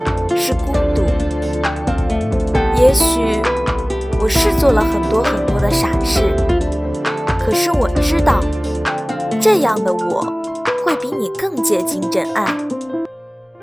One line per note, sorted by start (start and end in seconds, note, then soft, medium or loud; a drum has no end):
0.00 0.73 D3 loud
0.00 0.74 F3 medium
0.00 0.74 A3 medium
0.00 0.75 C4 loud
0.00 2.51 F4 medium
0.00 0.27 A4 medium
0.00 9.73 A4 medium
0.00 2.51 D5 medium
0.00 0.25 E5 loud
0.00 2.51 A5 medium
0.07 0.28 F2 loud
0.07 kick medium
0.07 clap medium
0.07 closed hi-hat medium
0.18 closed hi-hat medium
0.29 0.72 F4 medium
0.29 closed hi-hat medium
0.40 closed hi-hat medium
0.52 0.74 D2 loud
0.52 kick loud
0.52 closed hi-hat medium
0.59 closed hi-hat medium
0.67 closed hi-hat soft
0.73 0.96 D2 loud
0.73 1.16 D3 loud
0.73 1.16 F3 medium
0.73 1.17 A3 medium
0.73 1.17 C4 loud
0.73 1.06 D4 loud
0.73 1.61 D5 loud
0.73 kick loud
0.73 closed hi-hat medium
0.97 1.84 D2 loud
0.97 kick loud
0.97 closed hi-hat medium
1.08 1.18 C4 medium
1.08 kick loud
1.08 closed hi-hat medium
1.20 1.83 D4 medium
1.20 closed hi-hat medium
1.31 closed hi-hat medium
1.41 1.70 D3 medium
1.41 1.70 F3 medium
1.41 1.71 A3 medium
1.41 1.71 C4 medium
1.41 open hi-hat medium
1.53 closed hi-hat medium
1.65 1.86 G5 medium
1.65 clap loud
1.65 closed hi-hat medium
1.76 closed hi-hat medium
1.86 2.23 D2 loud
1.86 2.15 D3 medium
1.86 2.15 F3 medium
1.86 2.15 A3 medium
1.86 2.07 C4 medium
1.86 2.16 C4 medium
1.86 2.51 F5 medium
1.86 kick medium
1.86 closed hi-hat medium
1.98 kick medium
1.98 closed hi-hat medium
2.10 2.52 A3 medium
2.10 closed hi-hat medium
2.21 2.32 A2 loud
2.21 closed hi-hat medium
2.31 2.54 D2 loud
2.31 2.46 D3 medium
2.31 2.46 F3 medium
2.31 2.46 A3 medium
2.31 2.47 C4 medium
2.31 kick loud
2.31 closed hi-hat soft
2.40 closed hi-hat medium
2.47 closed hi-hat medium
2.53 2.77 C2 loud
2.53 2.75 C3 medium
2.53 2.76 E3 medium
2.53 2.76 G3 loud
2.53 2.76 B3 loud
2.53 6.12 G4 medium
2.53 2.87 A4 loud
2.53 6.12 E5 medium
2.53 3.86 G5 loud
2.53 6.12 B5 medium
2.53 kick loud
2.53 closed hi-hat medium
2.77 3.64 C2 loud
2.77 kick loud
2.77 closed hi-hat medium
2.87 3.09 C3 medium
2.87 3.09 E3 medium
2.87 3.10 G3 medium
2.87 3.10 B3 medium
2.87 2.99 G4 medium
2.87 kick loud
2.87 closed hi-hat medium
3.00 3.42 E4 medium
3.00 closed hi-hat medium
3.11 closed hi-hat medium
3.21 3.78 C3 medium
3.21 3.79 E3 medium
3.21 3.79 G3 medium
3.21 3.79 B3 medium
3.34 closed hi-hat medium
3.45 3.88 B4 medium
3.45 clap loud
3.45 closed hi-hat medium
3.57 closed hi-hat medium
3.68 4.11 C2 loud
3.68 kick medium
3.68 clap medium
3.68 closed hi-hat medium
3.79 closed hi-hat medium
3.90 4.33 G4 medium
3.90 closed hi-hat medium
4.01 closed hi-hat medium
4.13 4.34 C2 loud
4.13 kick loud
4.13 closed hi-hat medium
4.20 closed hi-hat medium
4.28 closed hi-hat soft
4.34 4.57 C2 loud
4.34 4.77 C3 loud
4.34 4.77 E3 medium
4.34 4.78 G3 medium
4.34 4.78 B3 loud
4.34 4.67 E4 loud
4.34 5.22 E5 loud
4.34 kick loud
4.34 closed hi-hat medium
4.58 5.44 C2 loud
4.58 kick loud
4.58 closed hi-hat medium
4.69 4.79 D4 medium
4.69 kick loud
4.69 closed hi-hat medium
4.80 5.23 E4 medium
4.80 closed hi-hat medium
4.92 closed hi-hat medium
5.02 5.31 C3 medium
5.02 5.31 E3 medium
5.02 5.31 G3 medium
5.02 5.32 B3 medium
5.02 open hi-hat medium
5.14 closed hi-hat medium
5.25 5.46 D4 medium
5.25 5.68 D5 loud
5.25 clap loud
5.25 closed hi-hat medium
5.37 closed hi-hat medium
5.47 5.76 C3 medium
5.47 5.83 C3 loud
5.47 5.76 E3 medium
5.47 5.76 G3 medium
5.47 5.77 B3 medium
5.47 5.68 C4 medium
5.47 kick medium
5.47 closed hi-hat medium
5.59 kick loud
5.59 closed hi-hat medium
5.71 6.13 E4 medium
5.71 closed hi-hat medium
5.82 5.93 B1 loud
5.82 closed hi-hat medium
5.93 6.15 C2 loud
5.93 6.07 C3 medium
5.93 6.07 E3 medium
5.93 6.08 G3 medium
5.93 6.08 B3 medium
5.93 kick loud
5.93 closed hi-hat medium
6.01 closed hi-hat medium
6.08 closed hi-hat soft
6.15 6.37 D2 loud
6.15 6.37 D3 loud
6.15 6.37 F3 medium
6.15 6.37 A3 medium
6.15 6.38 C4 loud
6.15 9.73 F4 medium
6.15 6.48 G4 loud
6.15 9.73 D5 medium
6.15 7.47 E5 loud
6.15 9.73 A5 medium
6.15 kick loud
6.15 closed hi-hat medium
6.38 6.49 D2 loud
6.38 kick loud
6.38 closed hi-hat medium
6.49 6.93 D2 loud
6.49 6.70 D3 medium
6.49 6.71 F3 medium
6.49 6.71 A3 medium
6.49 6.71 C4 medium
6.49 6.59 F4 medium
6.49 kick loud
6.49 closed hi-hat medium
6.61 7.03 D4 medium
6.61 closed hi-hat medium
6.72 closed hi-hat medium
6.82 7.39 D3 medium
6.82 7.40 F3 medium
6.82 7.40 A3 medium
6.82 7.40 C4 medium
6.95 closed hi-hat medium
7.06 7.48 A4 medium
7.06 clap loud
7.06 closed hi-hat medium
7.18 closed hi-hat medium
7.28 7.50 F2 loud
7.28 kick medium
7.28 clap medium
7.28 closed hi-hat medium
7.39 closed hi-hat medium
7.51 7.94 F4 medium
7.51 closed hi-hat medium
7.62 closed hi-hat medium
7.74 7.95 D2 loud
7.74 kick loud
7.74 closed hi-hat medium
7.81 closed hi-hat medium
7.89 closed hi-hat soft
7.95 8.18 D2 loud
7.95 8.38 D3 loud
7.95 8.38 F3 medium
7.95 8.39 A3 medium
7.95 8.39 C4 loud
7.95 8.28 D4 loud
7.95 8.82 D5 loud
7.95 kick loud
7.95 closed hi-hat medium
8.19 8.30 D2 loud
8.19 kick loud
8.19 closed hi-hat medium
8.30 8.84 D2 loud
8.30 8.40 C4 medium
8.30 kick loud
8.30 closed hi-hat medium
8.42 9.05 D4 medium
8.42 closed hi-hat medium
8.53 closed hi-hat medium
8.63 8.92 D3 medium
8.63 8.92 F3 medium
8.63 8.92 A3 medium
8.63 8.93 C4 medium
8.63 open hi-hat medium
8.75 closed hi-hat medium
8.86 9.08 G5 medium
8.86 clap loud
8.86 closed hi-hat medium
8.98 closed hi-hat medium
9.08 9.37 D3 medium
9.08 9.37 F3 medium
9.08 9.37 A3 medium
9.08 9.29 C4 medium
9.08 9.38 C4 medium
9.08 9.73 F5 medium
9.08 closed hi-hat medium
9.20 closed hi-hat medium
9.31 9.74 A3 medium
9.31 closed hi-hat medium
9.43 closed hi-hat medium
9.53 9.67 D3 medium
9.53 9.68 F3 medium
9.53 9.68 A3 medium
9.53 9.69 C4 medium
9.53 closed hi-hat soft
9.62 closed hi-hat medium
9.69 closed hi-hat medium
9.76 10.08 A4 loud
9.76 closed hi-hat medium
9.88 closed hi-hat medium
9.99 closed hi-hat medium
10.10 10.20 G4 medium
10.10 closed hi-hat medium
10.22 10.64 E4 medium
10.22 closed hi-hat medium
10.44 closed hi-hat medium
10.55 closed hi-hat soft
10.67 11.09 B4 medium
10.67 clap loud
10.67 closed hi-hat medium
10.78 closed hi-hat medium
10.89 clap medium
10.89 closed hi-hat medium
11.00 closed hi-hat medium
11.12 11.54 G4 medium
11.35 closed hi-hat medium
11.57 11.89 E4 loud
11.57 closed hi-hat medium
11.68 closed hi-hat medium
11.79 closed hi-hat medium
11.91 12.01 D4 medium
11.91 closed hi-hat medium
12.02 12.44 E4 medium
12.02 closed hi-hat medium
12.25 open hi-hat medium
12.36 closed hi-hat medium
12.47 12.67 D4 medium
12.47 clap loud
12.47 closed hi-hat medium
12.59 closed hi-hat medium
12.70 12.90 C4 medium
12.70 closed hi-hat medium
12.81 closed hi-hat medium
12.93 13.06 E4 medium